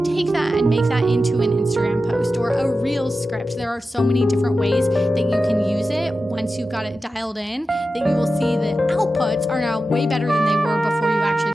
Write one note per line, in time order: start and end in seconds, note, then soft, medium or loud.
0.00 0.66 D#3 soft
0.00 0.65 G3 soft
0.00 0.66 D4 medium
0.00 0.66 D#4 medium
0.00 0.66 F4 medium
0.00 0.28 G4 medium
0.28 0.53 G4 medium
0.53 0.75 G#4 medium
0.65 3.57 A#2 medium
0.65 3.57 B2 medium
0.65 3.57 D#4 medium
0.78 1.00 A#4 medium
1.02 1.36 F#4 medium
1.39 1.77 G#4 medium
1.76 1.93 A#4 medium
2.13 2.51 B4 medium
2.50 3.57 C#5 medium
3.98 6.90 G#2 medium
3.98 6.90 C4 medium
3.98 4.09 G4 medium
4.21 4.59 G#4 medium
4.58 4.72 A#4 medium
4.72 4.96 C5 medium
4.96 5.12 D5 medium
5.33 6.02 D#5 loud
7.69 8.01 F5 medium
8.01 8.05 C#5 medium
8.05 9.12 D#3 medium
8.05 9.12 G3 medium
8.05 9.13 D4 medium
8.05 8.43 D5 medium
8.42 8.76 A#4 medium
8.79 9.17 C5 medium
9.16 9.86 D5 medium
9.90 11.30 D#3 medium
9.90 11.30 D4 medium
9.90 11.30 G4 medium
9.90 11.31 F5 medium
10.29 10.67 D5 medium
10.66 11.02 A#4 medium
11.02 11.53 A#4 medium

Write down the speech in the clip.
take that and make that into an Instagram post or a real script? There are so many different ways that you can use it once you've got it dialed in that you will see the outputs are now way better than they were before you actually